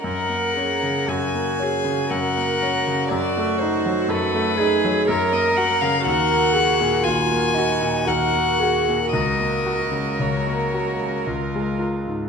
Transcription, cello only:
X:1
M:3/4
L:1/8
Q:1/4=59
K:F#
V:1 name="Cello"
A2 F G A2 | F2 =A G ^A2 | F2 E D F2 | A4- A z |]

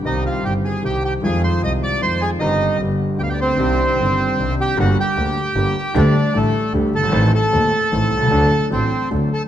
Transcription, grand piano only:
X:1
M:3/4
L:1/16
Q:1/4=152
K:Cm
V:1 name="Grand piano" clef=bass
[C,,C,E,G,CG]4 [G,,,G,,E,G,CG]4 [C,,C,E,G,CG]4 | [F,,E,F,A,CF]4 [C,,C,E,A,C]4 [F,,E,F,A,CF]4 | [G,,,G,,E,G,CG]4 [G,,,G,,D,G,=B,G]4 [D,,D,G,B,G]4 | [C,,C,E,CDG]4 [G,,,G,,E,CDG]4 [C,,C,E,CDG]4 |
[K:Gm] [G,,,G,,D,G,B,G]2 z2 [D,,D,G,B,G]2 z2 [G,,,G,,D,G,B,G]2 z2 | [D,,D,G,A,G]2 z2 [A,,,A,,D,G,A,G]2 z2 [D,,D,G,A,G]2 z/2 ^F,,,/2 G,,,/2 _A,,,/2 | [A,,,A,,E,A,CA]2 z2 [E,,,E,,E,A,CA]2 z2 [A,,,A,,E,A,CA]2 z/2 =B,,,/2 C,,/2 ^C,,/2 | [D,,D,^F,A,DA]2 z2 [A,,,A,,F,A,DA]2 z2 [D,,D,F,A,DA]2 z2 |]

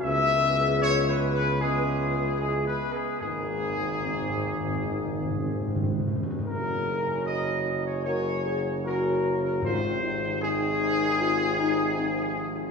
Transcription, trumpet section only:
X:1
M:4/4
L:1/16
Q:1/4=76
K:Abmix
V:1 name="Trumpet section"
=e4 (3d2 =B2 B2 ^G4 (3G2 B2 G2 | A12 z4 | B4 e3 d d4 B3 B | c4 A12 |]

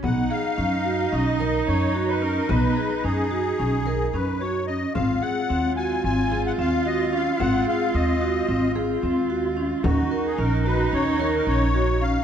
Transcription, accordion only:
X:1
M:9/8
L:1/16
Q:3/8=73
K:Cblyd
V:1 name="Accordion"
^f2 =f6 ^d4 ^c3 =B _B2 | =B4 ^G8 B2 ^c2 ^d2 | f2 g4 a2 a3 g f2 e2 f2 | g2 f2 e6 z8 |
G3 A B2 c2 d3 B d4 f2 |]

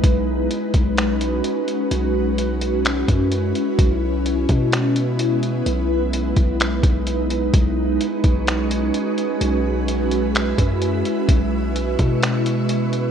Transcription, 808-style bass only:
X:1
M:4/4
L:1/8
Q:1/4=128
K:B
V:1 name="808-style bass" clef=bass
B,,,2 z B,,,3 z2 | B,,,4- B,,, F,,2 z | B,,,3 B,,4- B,, | B,,,3 B,,,2 B,,,3 |
B,,,2 z B,,,3 z2 | B,,,4- B,,, F,,2 z | B,,,3 B,,4- B,, |]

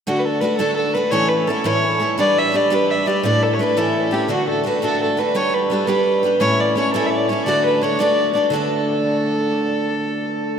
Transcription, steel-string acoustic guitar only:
X:1
M:6/8
L:1/8
Q:3/8=113
K:D
V:1 name="Steel-string acoustic guitar"
[D,A,DFA]2 [A,DFA] [D,A,DFA]2 [A,DFA] | [A,,E,A,CEA]2 [A,CEA] [A,,E,A,CEA]2 [A,CEA] | [G,DGB]2 [G,DGB] [G,DGB]2 [G,DGB] | [A,,D,A,DEA]2 [A,DEA] [A,,E,A,CEA]2 [A,CEA] |
[D,A,DFA]2 [A,DFA] [D,A,DFA]2 [A,DFA] | [G,DGB]2 [G,DGB] [G,DGB]2 [G,DGB] | [A,,E,A,CEA]2 [A,CEA] [A,,E,A,CEA]2 [A,CEA] | [D,A,DFA]2 [A,DFA] [D,A,DFA]2 [A,DFA] |
[D,A,DFA]6- | [D,A,DFA]6 |]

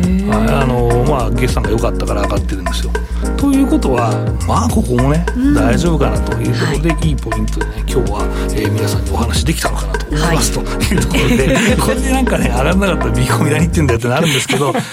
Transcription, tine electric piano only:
X:1
M:4/4
L:1/16
Q:"Swing 16ths" 1/4=103
K:Bbm
V:1 name="Tine electric piano"
z6 [A,DGB]3 [A,DGB] z [A,DGB]4- [A,DGB] | z6 [A,CEB] z [A,CEB]4 [A,CEB] z3 | z6 [A,CEB]3 [A,CEB] [A,CEB]4 z2 | z6 [A,DGB] z [A,DGB]4 [A,DGB] z3 |
z6 [A,DGB]3 [A,DGB] z [A,DGB]4- [A,DGB] | [A,CEB]6 [A,CEB] z [A,CEB]4 [A,CEB] z3 |]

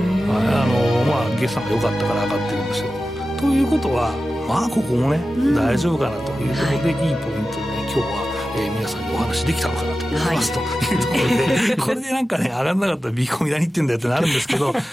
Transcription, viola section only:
X:1
M:6/8
L:1/8
Q:3/8=41
K:D#phr
V:1 name="Viola section"
A3 B3 | =G3 A ^G =G | G A B c3 | A3 B3 |]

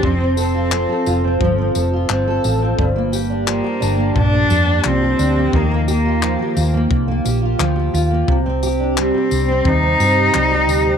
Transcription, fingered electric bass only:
X:1
M:4/4
L:1/16
Q:1/4=87
K:Eblyd
V:1 name="Fingered electric bass" clef=bass
F,,,4- F,,, z F,,,2 G,,,2 F,,,2 G,,,2 A,,,2 | G,,,4- G,,, z G,,,2 B,,,2 F,,2 C,,2 D,,2 | E,,4- E,, z E,,2 C,,2 B,,,2 D,,2 E,,2 | C,,4- C,, z C,,2 E,,2 G,,2 C,,2 D,,2 |]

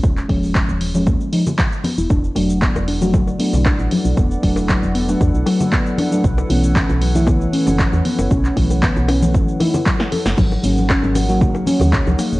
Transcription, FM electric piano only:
X:1
M:4/4
L:1/16
Q:"Swing 16ths" 1/4=116
K:Elyd
V:1 name="FM electric piano"
[^E,G,C]2 [E,G,C]4- [E,G,C] [E,G,C]3 [E,G,D] z4 z | z2 [F,=A,=D]4- [F,A,D] [F,A,F]3 [F,A,D]6- | [F,=A,=D]2 [F,A,D]4- [F,A,D] [F,A,D]3 [F,A,F]4- [F,A,F] [F,A,D] | z2 [E,=A,C]4- [E,A,C] [E,A,E]3 [E,A,C]6- |
[E,=A,C]2 [E,A,C]4- [E,A,C] [E,A,C]3 [E,A,D] z4 z | z2 [F,A,C]4- [F,A,C] [F,A,F]3 [F,A,C]6 |]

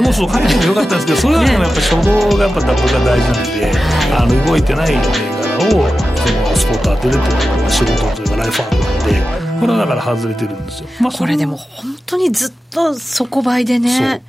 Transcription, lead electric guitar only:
X:1
M:4/4
L:1/16
Q:"Swing 16ths" 1/4=106
K:Em
V:1 name="Lead electric guitar"
z3 B z3 G z8 | G z2 G3 z E E z6 z | z3 B z3 G z3 B B B B z | z6 z d z4 z B B z |
z16 |]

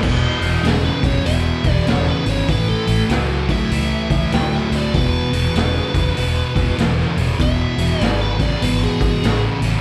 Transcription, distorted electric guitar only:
X:1
M:4/4
L:1/8
Q:"Swing" 1/4=98
K:Emix
V:1 name="Distorted electric guitar" clef=bass
[E,,B,,] [E,,B,,] [E,,C,] [E,,C,] [E,,B,,] [E,,B,,] [E,,C,] [E,,C,] | [A,,E,] [A,,E,] [A,,F,] [A,,F,] [A,,E,] [A,,E,] [A,,F,] [A,,F,] | [E,,B,,] [E,,B,,] [E,,C,] [E,,C,] [E,,B,,] [E,,B,,] [E,,C,] [E,,C,] | [E,,B,,] [E,,B,,] [E,,C,] [E,,C,] [E,,B,,] [E,,B,,] [E,,C,] [E,,C,] |]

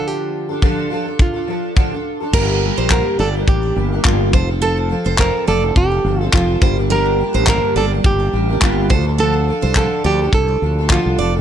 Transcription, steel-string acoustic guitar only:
X:1
M:4/4
L:1/16
Q:"Swing 16ths" 1/4=105
K:Gm
V:1 name="Steel-string acoustic guitar"
z16 | B z2 c2 z d z6 z c z | A z2 c2 z d z6 z c z | B z2 c2 z d z6 z c z |
A z2 c2 z d z6 z d z |]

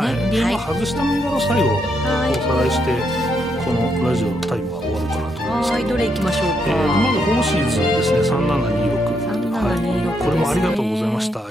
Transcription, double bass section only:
X:1
M:2/4
L:1/8
Q:1/4=101
K:Bb
V:1 name="Double bass section" clef=bass
B,,,2 F,,,2 | G,,,2 D,,2 | E,,2 =E,,,2 | F,,,3 z |
E,,2 A,,,2 | D,,2 G,,,2 | E,,2 F,,,2 | B,,,3 z |
[K:Bbm] B,,, B,,, B,,, B,,, |]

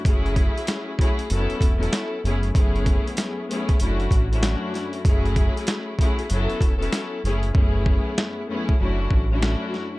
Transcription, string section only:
X:1
M:4/4
L:1/16
Q:"Swing 16ths" 1/4=96
K:F#m
V:1 name="String section"
[F,A,CEG]6 [F,A,CEG]2 [F,B,CEA]3 [F,B,CEA]3 [F,,A,B,CEG] z | [F,,A,B,CEG]6 [F,,A,B,CEG]2 [F,,A,CDEF]3 [F,,A,CDEF]4- [F,,A,CDEF] | [F,A,CEG]6 [F,A,CEG]2 [F,B,CEA]3 [F,B,CEA]3 [F,,A,B,CEG] z | [F,,A,B,CEG]6 [F,,A,B,CEG]2 [F,,A,CDEF]3 [F,,A,CDEF]4- [F,,A,CDEF] |]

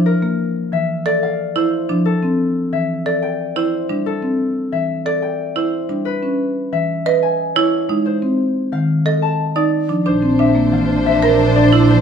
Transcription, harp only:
X:1
M:6/4
L:1/8
Q:1/4=180
K:Bblyd
V:1 name="Harp"
[Bcdefa]4 e2 d f2 c3 | A4 e2 d g2 c3 | A4 e2 d g2 c3 | =B4 e2 ^d ^g2 ^c3 |
c4 f2 _e a2 d3 | c2 e2 f2 e b2 d2 c |]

